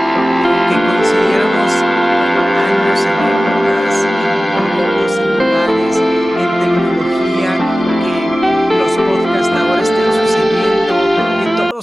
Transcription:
0.00 0.67 D2 medium
0.00 0.15 F3 medium
0.00 0.16 A3 medium
0.00 0.17 C4 medium
0.00 0.73 E4 loud
0.00 0.67 F4 medium
0.00 0.18 G4 medium
0.00 0.67 E5 medium
0.00 0.67 C6 medium
0.00 0.67 D6 medium
0.15 0.69 F3 medium
0.15 0.70 A3 medium
0.15 0.72 C4 medium
0.15 0.72 G4 medium
0.45 1.01 F4 loud
0.70 5.08 G2 medium
0.70 1.15 F3 medium
0.70 1.16 A3 medium
0.70 1.16 A#3 medium
0.70 1.17 D4 medium
0.70 5.35 G4 medium
0.70 5.35 F5 medium
0.70 2.89 A5 medium
1.00 1.56 A4 loud
1.25 2.14 F3 medium
1.25 2.14 A3 medium
1.25 2.15 A#3 medium
1.25 2.15 C4 medium
1.55 1.96 F4 medium
1.97 2.47 F4 medium
2.35 3.02 F3 medium
2.35 3.03 A3 medium
2.35 3.03 A#3 medium
2.35 3.04 F4 medium
2.91 5.37 G5 medium
3.18 3.41 F3 medium
3.18 3.41 A3 medium
3.18 3.42 A#3 medium
3.18 3.42 D4 loud
3.45 4.34 F3 medium
3.45 4.35 A3 medium
3.45 4.35 A#3 medium
3.45 4.36 D4 medium
4.55 5.22 F3 medium
4.55 5.23 G3 medium
4.55 5.23 A#3 medium
4.55 5.24 F4 medium
4.78 4.86 C5 medium
4.85 5.39 A#4 loud
5.38 5.61 D2 medium
5.38 5.61 F3 medium
5.38 9.48 F3 medium
5.38 5.62 A3 medium
5.38 5.62 C4 medium
5.38 5.62 E4 medium
5.38 5.65 C5 loud
5.38 9.48 E5 medium
5.38 9.48 C6 medium
5.38 9.48 D6 medium
5.66 6.54 D2 medium
5.66 6.55 F3 medium
5.66 6.55 A3 medium
5.66 6.55 C4 medium
5.66 6.56 E4 medium
5.66 5.93 A4 medium
5.95 6.38 A4 medium
6.37 6.91 F4 medium
6.76 7.43 D2 medium
6.76 7.43 F3 medium
6.76 7.43 A3 medium
6.76 7.44 C4 medium
6.76 7.44 G4 medium
7.58 7.81 D2 medium
7.58 7.81 F3 medium
7.58 7.82 A3 medium
7.58 7.82 C4 medium
7.58 7.82 D4 loud
7.86 8.75 D2 medium
7.86 8.75 F3 medium
7.86 8.75 A3 medium
7.86 8.76 C4 medium
7.86 8.76 E4 medium
8.43 8.68 G4 loud
8.70 8.95 A4 loud
8.96 9.51 D2 medium
8.96 9.50 F3 medium
8.96 9.51 A3 medium
8.96 9.52 C4 medium
8.96 9.53 G4 medium
8.96 9.27 A4 loud
9.25 9.82 F4 loud
9.51 9.96 G2 medium
9.51 9.96 F3 medium
9.51 9.97 A3 medium
9.51 9.97 A#3 medium
9.51 9.97 D4 medium
9.51 11.71 G4 medium
9.51 11.71 F5 medium
9.51 11.71 G5 medium
9.51 11.71 A5 medium
9.80 10.62 A4 loud
10.06 10.95 G2 medium
10.06 10.95 F3 medium
10.06 10.95 A3 medium
10.06 10.96 A#3 medium
10.06 10.96 D4 medium
10.63 10.92 A4 loud
10.90 11.45 F4 medium
11.16 11.71 G2 medium
11.16 11.71 F3 medium
11.16 11.71 A3 medium
11.16 11.71 A#3 medium
11.16 11.71 F4 medium
11.46 11.71 F4 medium

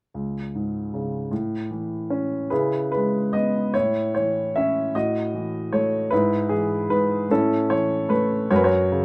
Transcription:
0.14 1.28 C#2 soft
0.55 1.30 G#2 soft
0.94 1.30 C#3 soft
1.31 2.47 A2 soft
1.71 2.49 E3 soft
2.10 2.50 C#4 soft
2.50 3.72 C#3 soft
2.50 3.71 E4 soft
2.50 3.71 G#4 soft
2.50 2.90 B4 soft
2.92 3.73 G#3 soft
2.92 3.35 B4 soft
3.33 3.74 B3 soft
3.33 3.75 D#5 soft
3.74 4.92 A2 soft
3.74 4.91 E4 soft
3.74 4.13 C#5 medium
4.15 4.93 E3 soft
4.15 4.52 C#5 soft
4.56 4.95 C#4 soft
4.56 4.96 E5 medium
4.95 6.08 A2 soft
4.95 6.08 F#4 soft
4.95 5.69 D#5 medium
5.34 6.10 E3 soft
5.72 6.10 A3 soft
5.72 6.13 C#5 medium
6.11 6.88 G#2 soft
6.11 7.26 E4 soft
6.11 6.51 B4 medium
6.49 7.28 E3 soft
6.49 6.90 G#4 medium
6.90 7.28 G#2 soft
6.90 7.31 B4 medium
7.30 8.47 A2 soft
7.30 8.48 C#4 soft
7.30 8.48 E4 soft
7.30 7.72 A4 medium
7.70 8.48 E3 soft
7.70 8.12 C#5 medium
8.09 8.49 A3 soft
8.09 8.48 B4 medium
8.50 9.05 F#2 soft
8.50 8.63 F#4 soft
8.50 8.63 A#4 soft
8.50 8.58 C#5 medium
8.56 8.64 B4 medium
8.64 9.05 F#4 soft
8.64 9.05 A#4 soft
8.64 9.05 C#5 medium
8.92 9.05 C#3 soft

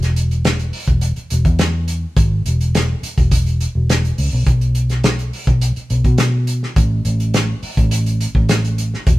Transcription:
0.00 0.70 E1 medium
0.00 snare soft
0.00 closed hi-hat soft
0.16 closed hi-hat medium
0.31 closed hi-hat soft
0.45 snare loud
0.45 closed hi-hat medium
0.59 closed hi-hat soft
0.73 open hi-hat medium
0.87 1.11 E1 medium
0.87 kick medium
0.87 closed hi-hat soft
1.01 closed hi-hat medium
1.16 muted fingered electric bass stroke soft
1.16 closed hi-hat soft
1.30 1.44 E1 medium
1.30 closed hi-hat medium
1.45 2.04 E2 medium
1.45 kick medium
1.45 closed hi-hat soft
1.59 snare loud
1.59 closed hi-hat medium
1.88 closed hi-hat medium
2.17 2.41 G#1 loud
2.17 kick loud
2.17 closed hi-hat medium
2.46 2.94 E1 medium
2.46 closed hi-hat medium
2.61 closed hi-hat soft
2.75 snare loud
2.75 closed hi-hat medium
3.03 muted fingered electric bass stroke soft
3.03 closed hi-hat medium
3.18 3.65 E1 medium
3.18 kick medium
3.18 closed hi-hat soft
3.31 kick medium
3.31 closed hi-hat medium
3.46 closed hi-hat soft
3.61 closed hi-hat medium
3.75 4.11 E1 medium
3.90 snare medium
3.90 closed hi-hat medium
4.05 closed hi-hat soft
4.18 4.32 C#2 medium
4.18 open hi-hat medium
4.33 4.46 B1 medium
4.46 5.30 B1 medium
4.46 kick medium
4.46 closed hi-hat medium
4.61 closed hi-hat soft
4.75 closed hi-hat medium
4.90 snare soft
4.90 closed hi-hat soft
5.04 snare loud
5.04 closed hi-hat medium
5.19 closed hi-hat soft
5.33 open hi-hat medium
5.47 5.71 B1 medium
5.47 kick medium
5.47 closed hi-hat soft
5.61 closed hi-hat medium
5.76 muted fingered electric bass stroke soft
5.76 closed hi-hat soft
5.90 6.03 B1 medium
5.90 closed hi-hat soft
6.04 6.64 B2 medium
6.04 kick medium
6.04 closed hi-hat soft
6.18 snare medium
6.18 closed hi-hat medium
6.47 closed hi-hat medium
6.63 snare soft
6.76 7.00 A1 medium
6.76 kick loud
6.76 closed hi-hat medium
7.05 7.53 A1 medium
7.05 closed hi-hat medium
7.20 closed hi-hat soft
7.34 snare loud
7.34 closed hi-hat medium
7.63 muted fingered electric bass stroke soft
7.63 open hi-hat medium
7.77 8.25 A1 medium
7.77 kick medium
7.77 closed hi-hat soft
7.91 closed hi-hat medium
8.06 closed hi-hat soft
8.21 closed hi-hat medium
8.35 8.94 A1 medium
8.35 kick medium
8.49 snare medium
8.49 closed hi-hat medium
8.65 closed hi-hat soft
8.78 closed hi-hat medium
8.94 snare soft
9.07 9.19 E1 medium
9.07 kick loud
9.07 closed hi-hat medium

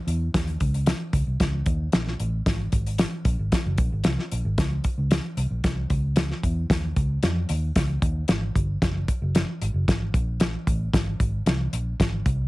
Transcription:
0.07 0.28 E2 medium
0.07 closed hi-hat medium
0.34 0.55 D#2 loud
0.34 kick loud
0.34 snare loud
0.34 closed hi-hat medium
0.47 closed hi-hat soft
0.60 0.91 C#2 medium
0.60 kick medium
0.60 closed hi-hat medium
0.74 closed hi-hat medium
0.86 snare loud
0.86 closed hi-hat loud
1.13 1.24 C#2 medium
1.13 kick medium
1.13 closed hi-hat medium
1.27 1.37 C2 medium
1.40 1.61 C#2 loud
1.40 kick medium
1.40 snare medium
1.40 closed hi-hat medium
1.66 1.87 D#2 loud
1.66 kick loud
1.66 closed hi-hat medium
1.92 2.13 A#1 medium
1.92 snare loud
1.92 closed hi-hat medium
2.07 snare soft
2.20 2.40 A1 medium
2.20 closed hi-hat medium
2.46 2.67 G#1 loud
2.46 kick loud
2.46 snare loud
2.46 closed hi-hat medium
2.72 3.03 G#1 medium
2.72 kick loud
2.72 closed hi-hat medium
2.86 closed hi-hat soft
2.98 snare loud
2.98 closed hi-hat medium
3.25 3.36 A#1 medium
3.25 kick medium
3.25 closed hi-hat medium
3.39 3.49 G#1 medium
3.52 kick medium
3.52 snare loud
3.52 closed hi-hat medium
3.66 3.76 F#1 medium
3.78 3.89 A#1 loud
3.78 kick loud
3.78 closed hi-hat medium
3.92 4.02 G#1 medium
4.04 4.16 C2 medium
4.04 snare loud
4.04 closed hi-hat medium
4.19 snare soft
4.32 4.42 A#1 medium
4.32 closed hi-hat medium
4.45 4.55 G#1 medium
4.58 4.78 C#2 loud
4.58 kick medium
4.58 snare loud
4.58 closed hi-hat medium
4.84 kick medium
4.84 closed hi-hat medium
4.98 5.18 C#2 medium
5.11 snare loud
5.11 closed hi-hat medium
5.37 5.47 C2 medium
5.37 closed hi-hat medium
5.50 5.61 A#1 medium
5.64 5.84 C2 loud
5.64 kick medium
5.64 snare medium
5.64 closed hi-hat medium
5.90 6.31 C#2 medium
5.90 kick medium
5.90 closed hi-hat medium
6.16 snare loud
6.16 closed hi-hat medium
6.31 snare soft
6.43 6.64 E2 medium
6.43 kick medium
6.43 closed hi-hat medium
6.70 6.90 D#2 loud
6.70 kick loud
6.70 snare loud
6.70 closed hi-hat medium
6.96 7.17 C#2 medium
6.96 kick medium
6.96 closed hi-hat medium
7.23 7.43 F2 loud
7.23 snare loud
7.23 closed hi-hat medium
7.49 7.70 D#2 medium
7.49 closed hi-hat medium
7.76 7.96 C#2 loud
7.76 kick medium
7.76 snare loud
7.76 closed hi-hat medium
8.02 8.23 D#2 loud
8.02 kick loud
8.02 closed hi-hat medium
8.28 8.49 G#1 medium
8.28 snare loud
8.28 closed hi-hat medium
8.55 8.76 G1 medium
8.55 kick medium
8.55 closed hi-hat medium
8.82 9.02 F#1 loud
8.82 kick loud
8.82 snare loud
8.82 closed hi-hat medium
9.08 kick medium
9.08 closed hi-hat medium
9.22 9.42 F#1 medium
9.35 snare loud
9.35 closed hi-hat loud
9.62 9.72 G#1 medium
9.62 closed hi-hat medium
9.74 9.84 F#1 medium
9.88 10.08 G#1 medium
9.88 kick medium
9.88 snare medium
9.88 closed hi-hat medium
10.14 10.55 A#1 loud
10.14 kick medium
10.14 closed hi-hat medium
10.40 snare loud
10.40 closed hi-hat medium
10.67 10.88 A1 medium
10.67 kick medium
10.67 closed hi-hat medium
10.93 11.14 G#1 loud
10.93 kick loud
10.93 snare loud
10.93 closed hi-hat medium
11.20 11.40 G#1 medium
11.20 kick medium
11.20 closed hi-hat medium
11.46 11.67 C2 medium
11.46 snare loud
11.46 closed hi-hat medium
11.73 11.93 A#1 medium
11.73 closed hi-hat medium
12.00 12.20 G#1 loud
12.00 kick medium
12.00 snare loud
12.00 closed hi-hat medium
12.26 12.48 C2 medium
12.26 kick medium
12.26 closed hi-hat medium

